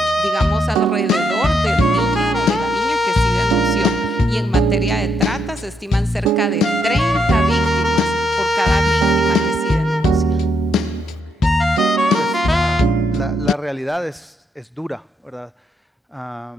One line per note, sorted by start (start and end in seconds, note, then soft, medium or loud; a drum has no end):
0.00 0.26 D#2 medium
0.00 0.72 D#5 medium
0.07 closed hi-hat medium
0.40 0.72 D#2 medium
0.40 kick medium
0.40 closed hi-hat medium
0.75 1.46 G3 medium
0.75 1.45 A#3 medium
0.75 1.46 C#4 medium
0.75 1.46 F#4 medium
0.75 closed hi-hat medium
1.09 1.33 F5 loud
1.09 snare loud
1.09 closed hi-hat medium
1.09 tambourine loud
1.31 1.49 E5 medium
1.44 1.75 D#2 medium
1.44 1.63 D#5 medium
1.44 kick medium
1.44 closed hi-hat medium
1.66 1.79 F5 medium
1.78 3.02 A#1 medium
1.78 2.73 G#3 medium
1.78 2.73 C#4 medium
1.78 2.73 D4 medium
1.78 2.73 F4 medium
1.78 2.00 C#5 medium
1.78 kick loud
1.78 closed hi-hat medium
1.99 2.13 A#4 medium
2.13 2.32 G#4 medium
2.13 closed hi-hat medium
2.34 2.48 A#4 medium
2.47 4.52 A#4 medium
2.47 snare loud
2.47 closed hi-hat medium
2.47 tambourine loud
2.82 closed hi-hat medium
3.16 3.95 A#1 loud
3.16 kick medium
3.16 closed hi-hat medium
3.50 4.21 G#3 medium
3.50 4.21 C#4 medium
3.50 4.21 D4 medium
3.50 4.21 F4 medium
3.50 closed hi-hat medium
3.85 snare loud
3.85 closed hi-hat medium
3.85 tambourine loud
4.04 muted fingered electric bass stroke soft
4.19 4.50 A#2 medium
4.19 kick medium
4.19 closed hi-hat medium
4.54 5.78 A#1 loud
4.54 5.49 G#3 medium
4.54 5.49 C#4 medium
4.54 5.49 D4 medium
4.54 5.49 G#4 medium
4.54 kick loud
4.54 closed hi-hat medium
4.88 closed hi-hat medium
5.22 snare loud
5.22 closed hi-hat medium
5.22 tambourine medium
5.57 closed hi-hat medium
5.92 6.23 A#1 medium
5.92 kick medium
5.92 closed hi-hat medium
6.25 6.96 G#3 medium
6.25 6.96 C#4 medium
6.25 6.96 D4 medium
6.25 6.96 G#4 medium
6.25 closed hi-hat medium
6.61 6.80 F5 medium
6.61 snare loud
6.61 closed hi-hat medium
6.61 tambourine loud
6.82 6.96 F5 medium
6.95 7.26 A#1 medium
6.95 kick medium
6.95 closed hi-hat medium
6.99 7.18 C#5 medium
7.14 7.30 F5 medium
7.14 snare soft
7.29 8.53 D#2 medium
7.29 8.23 G3 medium
7.29 8.23 A#3 medium
7.29 8.24 C#4 medium
7.29 8.24 F#4 medium
7.29 7.48 C#5 medium
7.29 kick medium
7.29 closed hi-hat medium
7.50 7.64 A#4 medium
7.64 7.82 A#4 medium
7.64 closed hi-hat medium
7.84 7.98 A#4 medium
7.98 10.02 A#4 loud
7.98 snare medium
7.98 closed hi-hat medium
7.98 tambourine loud
8.32 closed hi-hat medium
8.66 9.45 D#2 loud
8.66 kick medium
8.66 closed hi-hat medium
8.86 snare soft
9.01 9.71 G3 medium
9.01 9.72 A#3 medium
9.01 9.72 C#4 medium
9.01 9.72 G4 medium
9.01 closed hi-hat medium
9.35 snare loud
9.35 closed hi-hat medium
9.35 tambourine loud
9.54 muted fingered electric bass stroke soft
9.70 10.01 D#3 medium
9.70 kick medium
9.70 closed hi-hat medium
10.04 11.28 D#2 loud
10.04 10.99 G3 medium
10.04 10.99 A#3 medium
10.04 10.99 C#4 medium
10.04 10.99 F#4 medium
10.04 kick loud
10.04 closed hi-hat medium
10.39 closed hi-hat medium
10.74 snare loud
10.74 closed hi-hat medium
10.74 tambourine loud
11.08 closed hi-hat medium
11.42 11.73 D#2 medium
11.42 11.64 A#5 medium
11.42 kick medium
11.42 closed hi-hat medium
11.63 11.76 F5 medium
11.76 12.47 G3 medium
11.76 12.47 A#3 medium
11.76 12.47 C#4 medium
11.76 12.47 F#4 medium
11.76 11.95 D#5 medium
11.76 closed hi-hat medium
11.98 12.11 C#5 medium
12.11 12.30 A#4 medium
12.11 snare loud
12.11 closed hi-hat medium
12.11 tambourine loud
12.34 12.46 F4 medium
12.45 12.76 D#2 medium
12.45 12.80 F4 loud
12.45 kick medium
12.45 closed hi-hat medium
12.79 13.53 A#1 medium
12.79 13.53 G#3 medium
12.79 13.53 C#4 medium
12.79 13.53 D4 medium
12.79 13.53 F4 medium
12.79 kick loud
12.79 closed hi-hat medium
13.14 closed hi-hat medium
13.48 snare loud
13.48 closed hi-hat medium
13.48 tambourine medium